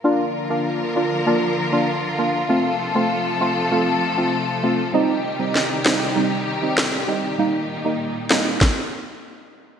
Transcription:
0.04 D3 F3 A#3 D4 F4 A#4
0.50 A#3 D4 F4
0.96 A#3 D4 F4
1.26 A#3 D4 F4
1.72 A#3 D4 F4
2.18 A#3 D4 F4
2.49 C3 F3 A3 C4 F4 A4
2.95 A3 C4 F4
3.41 A3 C4 F4
3.71 A3 C4 F4
4.17 A3 C4 F4
4.63 A3 C4 F4
4.93 C3 D#3 G3 C4 D#4 G4
5.39 G3 C4 D#4
5.55 snare
5.85 G3 C4 D#4, snare
6.16 G3 C4 D#4
6.62 G3 C4 D#4
6.78 snare
7.08 G3 C4 D#4
7.38 A#2 D#3 G3 A#3 D#4
7.84 G3 A#3 D#4
8.30 G3 A#3 D#4, snare
8.61 kick, snare

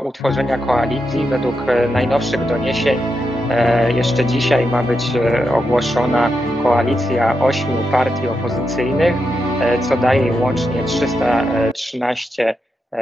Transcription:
0.19 C#3 G#3 C#4
0.24 G#3 C#4 G#4 G#5
0.28 C#2 C#3 E4
0.71 G#2 E5
1.12 G#3 C#4 G#4
1.54 G#3
1.77 A2
1.82 B3
1.86 C#4
1.91 A2 A4
1.95 A1 B3 F#5
2.37 E2 E5
2.80 B3 C#4 A4
3.20 B3
3.43 B2
3.47 B3
3.52 E4
3.56 D4 G4
3.60 B1 B2 D5
4.01 B2 C#5
4.42 B3 E4 G4
4.83 B3
5.06 D3
5.10 A3
5.15 D4
5.19 F#4
5.23 D2 D3 A3 D4 F#4 B4
5.64 A2
6.05 A3 D4 F#4
6.45 A3
6.69 G2
6.73 B3
6.78 E4
6.83 G2 G4 E5
6.87 G2 B3 E4 G4
7.28 D3 D5
7.69 B3 E4 G4
8.09 B3
8.32 B2
8.37 B3
8.41 D4
8.46 F#4 E5
8.51 B1 B2 D4 F#4
8.92 F#2 D5
9.32 B3 D4 F#4
9.72 B3
9.95 A2
10.00 C#4
10.04 E4
10.09 A1 A2 A3 C#4
10.13 E4 A4 C#5
10.52 E2 B4
10.92 C#4 E4 A4
11.32 C#4
11.54 A2
11.59 C#4
11.63 F#4
11.68 G#5

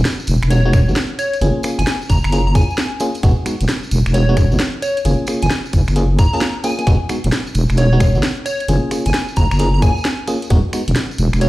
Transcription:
0.05 snare, closed hi-hat, tambourine
0.20 tambourine
0.27 E1, closed hi-hat, tambourine
0.42 E1, finger snap, tambourine
0.50 G#3 B3 D#4 F#4 C#5, closed hi-hat, tambourine
0.65 G#3 B3 D#4 F#4
0.73 finger snap, kick, closed hi-hat, tambourine
0.88 G#1 G#3 B3 D#4 F#4, tambourine
0.96 snare, closed hi-hat, tambourine
1.19 C#5, closed hi-hat, tambourine
1.34 closed hi-hat, tambourine
1.41 F#1 A#3 C#4 F4 G#4, closed hi-hat, tambourine
1.63 A#3 C#4 F4 G#4, finger snap, closed hi-hat, tambourine
1.79 F#1 G#5, closed hi-hat, tambourine
1.87 snare, closed hi-hat, tambourine
2.02 tambourine
2.09 F#1 A#5, kick, closed hi-hat, tambourine
2.24 F#1 A#5, finger snap, tambourine
2.32 A#3 C#4 F4 G#4 A#5, closed hi-hat, tambourine
2.47 A#5
2.55 A#3 C#4 F4 G#4 G#5, kick, closed hi-hat, tambourine
2.70 tambourine
2.78 snare, closed hi-hat, tambourine
3.00 A#3 C#4 F4 G#4, closed hi-hat, tambourine
3.14 closed hi-hat, tambourine
3.23 E1 G#3 B3 D#4 F#4, kick, closed hi-hat, tambourine
3.46 G#3 B3 D#4 F#4, finger snap, closed hi-hat, tambourine
3.61 E1, closed hi-hat, tambourine
3.69 snare, closed hi-hat, tambourine
3.83 tambourine
3.91 E1, closed hi-hat, tambourine
4.06 E1, finger snap, tambourine
4.14 G#3 B3 D#4 F#4 C#5, closed hi-hat, tambourine
4.29 G#3 B3 D#4 F#4
4.37 finger snap, kick, closed hi-hat, tambourine
4.51 G#1 G#3 B3 D#4 F#4, tambourine
4.59 snare, closed hi-hat, tambourine
4.82 C#5, closed hi-hat, tambourine
4.97 closed hi-hat, tambourine
5.05 F#1 A#3 C#4 F4 G#4, closed hi-hat, tambourine
5.27 A#3 C#4 F4 G#4, finger snap, closed hi-hat, tambourine
5.42 F#1 G#5, closed hi-hat, tambourine
5.50 snare, closed hi-hat, tambourine
5.66 tambourine
5.73 F#1, kick, closed hi-hat, tambourine
5.88 F#1, finger snap, tambourine
5.96 A#3 C#4 F4 G#4, closed hi-hat, tambourine
6.19 A#5, kick, closed hi-hat, tambourine
6.33 A#3 C#4 F4 G#4 A#5, tambourine
6.41 snare, closed hi-hat, tambourine
6.64 A#3 C#4 F4 G#4 G#5, closed hi-hat, tambourine
6.78 A#3 C#4 F4 G#4, closed hi-hat, tambourine
6.87 E1 G#3 B3 D#4 F#4, kick, closed hi-hat, tambourine
7.09 G#3 B3 D#4 F#4, finger snap, closed hi-hat, tambourine
7.24 E1, closed hi-hat, tambourine
7.32 snare, closed hi-hat, tambourine
7.47 tambourine
7.55 E1, closed hi-hat, tambourine
7.69 E1, finger snap, tambourine
7.77 G#3 B3 D#4 F#4 C#5, closed hi-hat, tambourine
7.93 G#3 B3 D#4 F#4
8.00 finger snap, kick, closed hi-hat, tambourine
8.15 G#1 G#3 B3 D#4 F#4, tambourine
8.23 snare, closed hi-hat, tambourine
8.46 C#5, closed hi-hat, tambourine
8.60 closed hi-hat, tambourine
8.68 F#1 A#3 C#4 F4 G#4, closed hi-hat, tambourine
8.91 A#3 C#4 F4 G#4, finger snap, closed hi-hat, tambourine
9.05 F#1 G#5, closed hi-hat, tambourine
9.14 snare, closed hi-hat, tambourine
9.28 tambourine
9.36 F#1 A#5, kick, closed hi-hat, tambourine
9.51 F#1 A#5, finger snap, tambourine
9.59 A#3 C#4 F4 G#4 A#5, closed hi-hat, tambourine
9.74 A#5
9.82 A#3 C#4 F4 G#4 G#5, kick, closed hi-hat, tambourine
9.97 tambourine
10.04 snare, closed hi-hat, tambourine
10.28 A#3 C#4 F4 G#4, closed hi-hat, tambourine
10.42 closed hi-hat, tambourine
10.50 E1 G#3 B3 D#4 F#4, kick, closed hi-hat, tambourine
10.73 G#3 B3 D#4 F#4, finger snap, closed hi-hat, tambourine
10.88 E1, closed hi-hat, tambourine
10.96 snare, closed hi-hat, tambourine
11.11 tambourine
11.18 E1, closed hi-hat, tambourine
11.33 E1, finger snap, tambourine
11.41 G#3 B3 D#4 F#4 C#5, closed hi-hat, tambourine

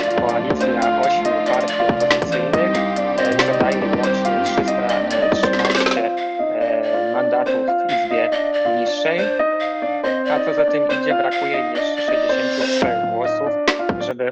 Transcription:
Already playing: D3 F3 A3 F4 D5
0.03 closed hi-hat
0.08 F4 F5, closed hi-hat
0.18 D1, kick
0.29 D4 D5, closed hi-hat
0.39 D1 D4 D5
0.50 D2, kick
0.60 C4 C5, closed hi-hat
0.82 F4 F5, closed hi-hat
1.03 F1 F5, closed hi-hat
1.15 D2
1.25 D#4 D#5, closed hi-hat
1.46 D4 D5 D#5, closed hi-hat
1.53 closed hi-hat
1.61 closed hi-hat
1.68 D5, closed hi-hat
1.79 F4 F5
1.89 F1, kick
2.00 D4 D5, closed hi-hat
2.11 finger snap, snare
2.22 A1, kick, closed hi-hat
2.32 D4 C5 D5, closed hi-hat
2.53 C2 D#3 G3 C4 D#4 G4 D#5, kick, closed hi-hat
2.74 C2 F5, closed hi-hat
2.96 D4 D5, closed hi-hat
3.18 C4 C5 D#5, closed hi-hat
3.25 closed hi-hat
3.29 C3, closed hi-hat
3.39 D5, finger snap, snare, closed hi-hat
3.46 closed hi-hat
3.51 D#4 D#5, closed hi-hat
3.60 C2, kick
3.72 D4 D5, closed hi-hat
3.82 C2 D4 D5
3.93 C2, kick
4.03 C4 C5, closed hi-hat
4.25 F4 F5, closed hi-hat
4.36 G2
4.46 C2 F5, closed hi-hat
4.58 C2, kick
4.68 D#4 D#5, closed hi-hat
4.89 D4 D5 D#5, closed hi-hat
5.00 D#2
5.10 D5, closed hi-hat
5.16 C2
5.22 D#4 D#5
5.32 C2, kick
5.43 C2 C4 C5, kick, cross-stick, closed hi-hat
5.53 snare
5.59 snare
5.65 snare, closed hi-hat
5.70 snare, closed hi-hat
5.75 C4 C5, snare, closed hi-hat, open hi-hat
5.80 snare
5.86 snare
5.91 snare
5.96 F4 F5
6.18 F5
6.39 D#4 D#5
6.60 D4 D5 D#5
6.83 D5
6.93 F4 F5
7.15 D4 D5
7.25 D4 D5
7.46 C4 C5
7.68 F4 F5
7.89 F5
8.10 D#4 D#5
8.32 D4 D5 D#5
8.53 D5
8.65 F4 F5
8.86 D4 D5
9.18 D4 C5 D5
9.39 D#4 D#5
9.60 F5
9.82 D4 D5
10.04 C4 C5 D#5
10.25 D5
10.36 D#4 D#5
10.58 D4 D5
10.68 D4 D5
10.89 C4 C5
11.11 F4 F5
11.32 F5
11.53 D#4 D#5
11.75 D4 D5 D#5
11.96 D5, reverse cymbal
12.08 D#4 D#5
12.29 C4 C5
12.61 C4 C5
12.82 D1 F4 F5, kick
13.03 D1
13.25 D#4 D#5
13.46 D4 D5
13.68 finger snap, snare
13.79 F4 F5
13.89 D1, kick
14.00 D4 D5

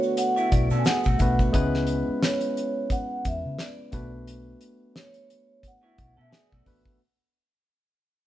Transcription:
Already playing: D3 A3 B3 D4 F#4 B4 C#5
0.03 shaker
0.17 F#5, closed hi-hat, shaker
0.36 E4 C#5, shaker
0.52 B1 D5, kick, closed hi-hat
0.70 B2 C#4 A4, shaker
0.79 G#5
0.85 B3 G#4 F#5, snare, closed hi-hat, shaker
1.04 B1 A3 F#4, kick, shaker
1.18 B1 A3 B3 D4 F#4 B4, kick, closed hi-hat, shaker
1.39 kick, shaker
1.53 C#2 G#3 B3 C#4 E4 B4, kick, closed hi-hat
1.74 snare
1.87 closed hi-hat
2.09 muted fingered electric bass stroke
2.23 C#5, snare, closed hi-hat
2.41 closed hi-hat
2.57 closed hi-hat
2.90 F#5, kick, closed hi-hat
3.25 E2 E5, kick, closed hi-hat
3.45 C#3
3.59 D5, snare, closed hi-hat
3.92 B1 A3 B3 D4 F#4 B4, kick, closed hi-hat
4.27 closed hi-hat
4.61 closed hi-hat
4.96 C#5, snare, closed hi-hat
5.14 closed hi-hat
5.30 closed hi-hat
5.63 kick, closed hi-hat
5.68 F#5
5.83 E4 C#5
5.98 B1, kick, closed hi-hat
6.17 B2 C#4 A4
6.21 E5
6.31 B3 G#4 D5, snare, closed hi-hat
6.51 B1 A3 F#4, kick
6.64 A1 A3 B3 D4 F#4 B4, kick, open hi-hat
6.85 kick

